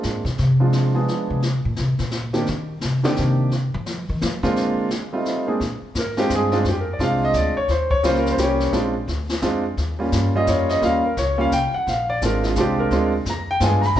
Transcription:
Already playing: G#3 A#3 C4 D4 F4
0.03 G#2, snare
0.25 B2, snare
0.38 C3, brush sweep, snare
0.60 F3 G#3 C4 D4 F4
0.73 snare
0.94 F3 G#3 B3 D4 G#4
1.08 snare
1.30 C3
1.42 brush sweep, snare
1.65 A#2
1.76 C3, snare
1.99 A#2, snare
2.11 snare
2.33 D#3 A#3 C4 D4 G4, snare
2.46 D#3, brush sweep, snare
2.81 C3, snare
3.03 D3 D#3 A#3 C4 D4 G4, snare
3.16 C3, snare
3.51 brush sweep, snare
3.74 F3
3.86 snare
4.09 D#3
4.21 F3, snare
4.43 D3 G#3 A#3 C4 D4 F4, snare
4.56 brush sweep, snare
4.90 snare
5.13 G3 A3 C4 D#4 F4
5.25 snare
5.47 G#3 A#3 C4 D4 G#4
5.60 A#2, brush sweep, kick, snare
5.81 muted upright bass stroke
5.95 G#2, kick, snare, hi-hat pedal
5.99 A#4
6.17 G#3 C4 D4 F4 G4, snare
6.30 G2, kick, snare, hi-hat pedal
6.35 G#4
6.52 G#3 C4 D4 F4, snare
6.64 F2, brush sweep, kick, snare
6.69 G4
6.81 A#4
6.93 D5
6.99 C2 G#3 C4 D4 F4, kick, snare
7.03 F5
7.25 D#5
7.33 D2 D5, kick, snare, hi-hat pedal
7.56 C#5, muted upright bass stroke
7.68 D#2 C5, brush sweep, kick, snare
7.91 C#5, kick
8.03 C#2 G3 A#3 C#4 F4 C5, kick, snare, hi-hat pedal
8.15 A#4, snare
8.26 snare
8.31 C5
8.38 C2 G3 A#3 C#4 G4, kick, snare, hi-hat pedal
8.43 C#5
8.60 snare
8.72 A#1 G#3 C4 D4 F4, brush sweep, kick, snare
9.07 D2, kick, snare
9.29 snare
9.42 F2 G#3 C4 D4 F4, kick, snare, hi-hat pedal
9.77 D#2, brush sweep, kick, snare
9.99 G3 A#3 C#4 F4
10.12 G2, kick, snare, hi-hat pedal
10.36 G3 A#3 C#4 F4 D#5
10.47 F2 C#5, kick, snare, hi-hat pedal
10.69 D#5, snare
10.81 D#2 G3 A#3 C#4 F4 F5, brush sweep, kick, snare
11.05 A#4
11.17 C#2 C#5, kick, snare, hi-hat pedal
11.38 G3 A#3 C#4 F4 F5
11.52 C2 G5, kick, snare, hi-hat pedal
11.74 F#5, muted upright bass stroke
11.87 A#1 F5, brush sweep, kick, snare
12.10 D5
12.22 G#1 G#3 C4 D4 F4 A#4, kick, snare, hi-hat pedal
12.42 E4, snare
12.47 F4
12.56 C2 G#3 C4 D4 F4, kick, snare, hi-hat pedal
12.60 G4
12.80 A#4
12.91 D2 G#3 C4 D4 F4, brush sweep, kick, snare
13.25 F2, kick, snare, hi-hat pedal
13.30 A#5
13.51 G5
13.60 G2 G#3 B3 D4 F4 G#5, kick, snare, hi-hat pedal
13.81 A#5, snare
13.86 B5
13.95 C3, brush sweep, kick, snare

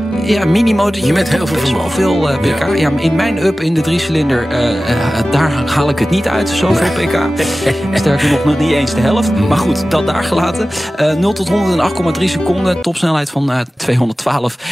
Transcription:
Already playing: A3
0.12 E2 G3 B3
0.31 G4
0.40 B3
0.67 G3 B3
1.03 B4
1.21 A3 B3
1.49 B3
1.58 G4
1.85 C#4
1.95 B3 D4
2.13 A4
2.22 C#4
2.31 B3
2.59 C#4
2.68 D4 G4
2.86 B3
2.95 E4
3.04 D4 E4
3.22 B3
3.41 G4
3.77 E2 B3 E4 D5 G5
3.97 G4
4.17 B3
4.33 B3
4.44 D4
4.70 B4
4.81 F#4
4.89 B3 E4
5.25 D4 G4
5.62 B3
5.80 A4
5.97 B3
6.25 D4
6.34 G4
6.52 B3
6.61 F#4
6.70 E4
6.89 B3
7.07 D4 G4
7.43 E2 B3
7.62 G4
7.81 G3
7.97 B3
8.08 B3
8.34 B4
8.45 D4
8.52 B3 C#4
8.71 B3
8.88 A3 G4
9.25 G3 B3
9.42 A4
9.61 B3
9.98 G4
10.16 B3
10.35 E4
10.54 B3
10.73 G4
11.09 E2 D4
11.29 G4
11.47 B3 E4
11.75 D4
11.83 C#4 G4
12.03 B3
12.21 D4
12.40 G4
12.49 C#4
12.58 B3
12.76 B4

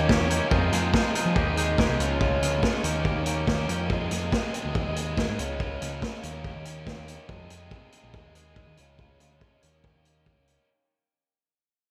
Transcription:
Already playing: D#2
0.08 D#3 A#3 C#4 G4 C#5, kick, snare
0.20 E2
0.30 D#3 A#3 C#4 G4 C#5, closed hi-hat
0.51 F2 C3 F3 G#3 C4 D#4 F4 G#4 C5, kick
0.72 F2 C3 F3 G#3 C4 D#4 F4 G#4 C5, snare, closed hi-hat
0.93 F2 C3 F3 G#3 C4 D#4 F4 G#4 C5, kick, snare
1.14 F2 C3 F3 G#3 C4 D#4 F4 G#4 C5, closed hi-hat
1.26 F3
1.35 D#2 D#3 G#3 C4 D#4 G4 G#4 C5, kick
1.46 D#2
1.57 D#3 G#3 C4 D#4 G4 G#4 C5, closed hi-hat
1.78 D#3 G#3 C4 D#4 G4 G#4 C5, kick, snare
1.89 C2
1.99 C#2 C#3 F3 G#3 C#4 F4, closed hi-hat
2.19 C#3 F3 G#3 C#4 F4, kick
2.41 D2 C#3 F3 G#3 C#4 F4, snare, closed hi-hat
2.62 C#3 F3 G#3 C#4 F4, kick, snare
2.84 D#2 D#3 A#3 C#4 G4, closed hi-hat
3.05 D#3 A#3 C#4 G4, kick
3.15 D#2
3.26 D#3 A#3 C#4 G4, closed hi-hat
3.47 D#2 D#3 A#3 C#4 G4, kick, snare
3.68 F2 D#3 A#3 C#4 G4, closed hi-hat
3.89 F2 C3 F3 G#3 C4 G#4, kick
4.10 F2 C3 F3 G#3 C4 G#4, snare, closed hi-hat
4.32 F2 C3 F3 G#3 C4 G#4, kick, snare
4.53 F2 C3 F3 G#3 C4 G#4, closed hi-hat
4.65 D2
4.75 D#2 D#3 G#3 C4 G#4, kick
4.86 D#2
4.96 D#3 G#3 C4 G#4, closed hi-hat
5.17 D#3 G#3 C4 G#4, kick, snare
5.29 G#2
5.38 C#2 C#3 F3 G#3 C#4 F4, closed hi-hat
5.60 C#3 F3 G#3 C#4 F4, kick
5.80 C#2 C#3 F3 G#3 C#4 F4, snare, closed hi-hat
6.01 C#3 F3 G#3 C#4 F4, kick, snare
6.14 snare
6.22 D#2 D#3 A#3 C#4 G4, closed hi-hat
6.44 D#3 A#3 C#4 G4, kick
6.55 D#2
6.65 D#3 A#3 C#4 G4, closed hi-hat
6.86 D#3 A#3 C#4 G4, kick, snare
6.97 D#2
7.07 D#3 A#3 C#4 G4, closed hi-hat
7.28 F2 C3 F3 G#3 C4 G#4, kick
7.49 F2 C3 F3 G#3 C4 G#4, closed hi-hat
7.70 F2 C3 F3 G#3 C4 G#4, kick
7.92 F2 C3 F3 G#3 C4 G#4, closed hi-hat
8.03 A#1
8.13 D#2 D#3 G#3 C4 G#4, kick
8.25 D#2
8.34 D#3 G#3 C4 G#4, closed hi-hat
8.56 D#3 G#3 C4 G#4, kick
8.67 D#2
8.77 C#2 C#3 F3 G#3 C#4 F4, closed hi-hat
8.98 C#3 F3 G#3 C#4 F4, kick
9.19 D2 C#3 F3 G#3 C#4 F4, closed hi-hat
9.41 C#3 F3 G#3 C#4 F4, kick
9.63 D#2 D#3 A#3 C#4 G4, closed hi-hat
9.84 D#3 A#3 C#4 G4, kick
9.95 D#2
10.04 D#3 A#3 C#4 G4, closed hi-hat
10.26 D#3 A#3 C#4 G4, kick
10.38 C#2
10.47 D#3 A#3 C#4 G4, closed hi-hat

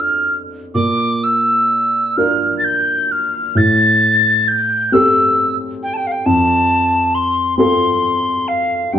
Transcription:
Already playing: F2 D4 F4 A4
0.01 F6
0.74 A#2 D6
1.24 E6
2.17 D4 F4 A#4 F6
2.58 A6
2.64 G6
3.12 F6
3.55 A2 A6
4.48 G6
4.92 C4 G4 A4 E6
5.83 G5
5.94 G5 A5
6.07 F5
6.12 G5
6.26 F2 A5
7.15 C6
7.58 C4 F4 A4 C6
8.48 F5
8.93 G2 G5

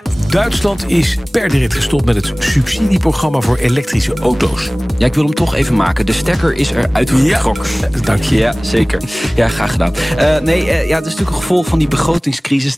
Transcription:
0.05 G#1 G#3 D#4 B4, kick, closed hi-hat, crash, impact, shaker
0.19 closed hi-hat
0.30 open hi-hat, high woodblock, shaker
0.43 G#1, closed hi-hat, shaker
0.54 kick, snare, closed hi-hat, shaker
0.68 G#1, closed hi-hat
0.78 B1, open hi-hat, shaker
0.92 shaker
1.02 kick, closed hi-hat, shaker
1.16 closed hi-hat
1.27 open hi-hat, shaker
1.40 F#4, shaker
1.50 A#1, kick, snare, closed hi-hat, shaker
1.64 closed hi-hat
1.75 G#1 G#4, open hi-hat, high woodblock, shaker
1.89 G#4, shaker
1.99 kick, closed hi-hat, shaker
2.13 closed hi-hat
2.23 G#1, open hi-hat, high woodblock, shaker
2.37 closed hi-hat, shaker
2.47 G#1, kick, snare, closed hi-hat, shaker
2.61 closed hi-hat
2.72 B1, open hi-hat, shaker
2.86 shaker
2.96 kick, closed hi-hat, shaker
3.10 open hi-hat
3.20 open hi-hat, shaker
3.34 shaker
3.44 kick, snare, closed hi-hat, shaker
3.58 closed hi-hat
3.69 open hi-hat, high woodblock, shaker
3.82 shaker
3.93 G#1, kick, closed hi-hat, shaker
4.06 closed hi-hat
4.17 open hi-hat, high woodblock, shaker
4.30 G#1, closed hi-hat, shaker
4.41 kick, snare, closed hi-hat, shaker
4.55 G#1, closed hi-hat
4.65 B1, open hi-hat, shaker
4.79 shaker
4.89 kick, closed hi-hat, shaker
5.03 closed hi-hat
5.14 open hi-hat, shaker
5.28 shaker
5.38 A#1, kick, snare, closed hi-hat, shaker
5.51 closed hi-hat
5.62 G#1, open hi-hat, high woodblock, shaker
5.76 shaker
5.86 kick, closed hi-hat, shaker
6.00 closed hi-hat
6.10 G#1, open hi-hat, high woodblock, shaker
6.24 closed hi-hat, shaker
6.34 G#1, kick, snare, closed hi-hat, shaker
6.48 closed hi-hat
6.59 B1, open hi-hat, shaker
6.72 closed hi-hat, shaker
6.83 G#1, kick, closed hi-hat, shaker
6.96 open hi-hat
7.07 G#1, open hi-hat, shaker
7.21 shaker
7.31 kick, snare, closed hi-hat, shaker
7.45 B1, closed hi-hat
7.56 open hi-hat, high woodblock, shaker
7.69 closed hi-hat, shaker
7.80 G#1 D#5, kick, closed hi-hat, shaker
7.93 closed hi-hat
8.04 open hi-hat, high woodblock, shaker
8.18 G#1, closed hi-hat, shaker
8.28 kick, snare, closed hi-hat, shaker
8.42 G#1, closed hi-hat
8.52 B1, open hi-hat, shaker
8.66 shaker
8.77 kick, closed hi-hat, shaker
8.90 closed hi-hat
9.01 open hi-hat, shaker
9.14 F#4, shaker
9.25 A#1, kick, snare, closed hi-hat, shaker
9.38 G#4, closed hi-hat
9.49 G#1 G#4, open hi-hat, high woodblock, shaker
9.63 shaker
9.73 kick, closed hi-hat, shaker
9.87 closed hi-hat
9.97 G#1 B4, open hi-hat, high woodblock, shaker
10.11 B4, closed hi-hat, shaker
10.21 G#1, kick, snare, closed hi-hat, shaker
10.35 closed hi-hat
10.46 B1, open hi-hat, shaker
10.60 shaker
10.70 kick, closed hi-hat, shaker
10.84 open hi-hat
10.94 open hi-hat, shaker
11.08 shaker
11.18 kick, snare, closed hi-hat, shaker
11.32 closed hi-hat
11.43 open hi-hat, high woodblock, shaker
11.57 shaker
11.67 G#1, kick, closed hi-hat, shaker
11.81 closed hi-hat
11.91 open hi-hat, high woodblock, shaker
12.05 G#1, closed hi-hat, shaker

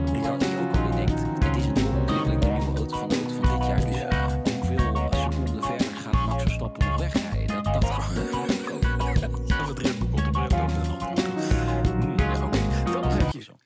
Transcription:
Already playing: D#2 C#3 F#3 C#4 F4
0.07 G#5, muted clean electric guitar stroke, closed hi-hat
0.24 F#3 C#4 F4, muted fingered electric bass stroke, closed hi-hat
0.40 F#3 F#4, muted clean electric guitar stroke, snare, closed hi-hat, high conga
0.57 F3 F4, muted clean electric guitar stroke, closed hi-hat
0.74 A#1 D#3 F#3 C#4 D#4 F4, kick, closed hi-hat, muted conga
0.90 F#3 C#4 F4, closed hi-hat
1.08 D#3 D#4 A#5, kick, closed hi-hat
1.25 muted clean electric guitar stroke, closed hi-hat
1.34 C4
1.41 C#2 C#3 F#3 C#4 F4, kick, closed hi-hat, muted conga
1.59 closed hi-hat
1.76 G#1 C3 A#3 C4 F#4, snare, closed hi-hat, high conga
1.92 C2 C#3 C#4, muted clean electric guitar stroke
2.08 D#3 D#4 F#4 D#5, open hi-hat, high conga
2.25 C2, muted clean electric guitar stroke, closed hi-hat
2.41 C#2 B3 D#4 F#4 B4, kick, closed hi-hat, muted conga
2.59 muted clean electric guitar stroke, snare, closed hi-hat
2.76 muted clean electric guitar stroke, closed hi-hat
2.93 D#4 F#4 B4, muted fingered electric bass stroke, closed hi-hat
3.10 B2 B3, muted clean electric guitar stroke, snare, closed hi-hat, high conga
3.26 muted clean electric guitar stroke
3.42 B1 D#4 F#4 B4, kick, closed hi-hat, muted conga
3.48 F5 F#5
3.61 D#4 F#4 B4, closed hi-hat
3.78 B2 B3, kick, closed hi-hat, low conga
3.94 muted clean electric guitar stroke
4.11 C#2 D#4 F#4 B4, kick, closed hi-hat, muted conga
4.28 muted clean electric guitar stroke, closed hi-hat
4.45 muted clean electric guitar stroke, snare, closed hi-hat, high conga
4.62 F2, muted clean electric guitar stroke
4.78 D2 D#4 F#4 C#5, kick, closed hi-hat, high conga
4.95 D#4 F#4 C#5, closed hi-hat
5.12 D#2 G#3 C#4 F4 G#4 C#5, kick, closed hi-hat, muted conga
5.31 snare
5.46 muted clean electric guitar stroke, closed hi-hat
5.63 F4 G#4 C#5, muted fingered electric bass stroke, closed hi-hat
5.79 muted clean electric guitar stroke, snare, closed hi-hat, high conga
5.96 muted clean electric guitar stroke, closed hi-hat
6.13 A#1 F4 G#4 C#5, kick, open hi-hat, muted conga
6.31 F4 G#4 C#5, closed hi-hat
6.47 D#5, kick, closed hi-hat
6.65 muted clean electric guitar stroke
6.81 C#2 F4 G#4 C#5, kick, closed hi-hat, muted conga
6.98 muted clean electric guitar stroke, closed hi-hat
7.14 muted clean electric guitar stroke, muted fingered electric bass stroke, snare, closed hi-hat, high conga
7.32 G#1, muted clean electric guitar stroke, closed hi-hat
7.48 F4 G#4 D#5, closed hi-hat, high conga
7.64 G1 F4 G#4 D#5, closed hi-hat
7.81 G#1 C#4 F#4 B4, kick, closed hi-hat, muted conga
8.00 muted clean electric guitar stroke
8.16 A#3 B3 C#4 F#4, muted clean electric guitar stroke, closed hi-hat
8.32 C#4 F#4 B4, muted fingered electric bass stroke, closed hi-hat
8.49 muted clean electric guitar stroke, snare, closed hi-hat, high conga
8.65 muted clean electric guitar stroke, closed hi-hat
8.82 A#1 C#4 F#4 B4, kick, closed hi-hat, muted conga
9.00 C#4 F#4 B4, closed hi-hat
9.16 muted clean electric guitar stroke, kick, closed hi-hat, low conga
9.34 muted clean electric guitar stroke
9.50 G#1 C#4 F#4 B4, kick, closed hi-hat, muted conga
9.67 muted clean electric guitar stroke, closed hi-hat
9.84 muted clean electric guitar stroke, snare, closed hi-hat, high conga
10.01 A#1, muted clean electric guitar stroke, closed hi-hat
10.16 D2 C#4 F#4 C#5, closed hi-hat, high conga
10.34 C#4 F#4 C#5, closed hi-hat
10.50 D#2 F3 F#3 C#4 F4, kick, closed hi-hat, muted conga
10.68 snare
10.84 muted clean electric guitar stroke, closed hi-hat
11.00 F#3 C#4 F4, muted fingered electric bass stroke, closed hi-hat
11.13 F4, closed hi-hat
11.18 F#3 F#4, muted clean electric guitar stroke, snare, high conga
11.35 D#3 D#4, muted clean electric guitar stroke
11.50 A#1 F3 F#3 C#4 F4, kick, closed hi-hat, muted conga
11.68 F#3 C#4 F4, closed hi-hat
11.85 F#3 F#4, kick, closed hi-hat
12.02 muted clean electric guitar stroke, closed hi-hat
12.18 C#2 F#3 G#3 C#4 F4 G#4 F5, kick, closed hi-hat, muted conga
12.37 muted clean electric guitar stroke, closed hi-hat
12.52 G#1 A#3 C4 F#4, muted clean electric guitar stroke, snare, closed hi-hat, high conga
12.69 C2, muted clean electric guitar stroke, closed hi-hat
12.86 F3 D#4 F4 F#4 D#5, closed hi-hat, high conga
13.03 C2 D#4 F#4 D#5, closed hi-hat
13.11 D4
13.18 C#2 D#3 D#4 F#4 B4, kick, closed hi-hat, muted conga

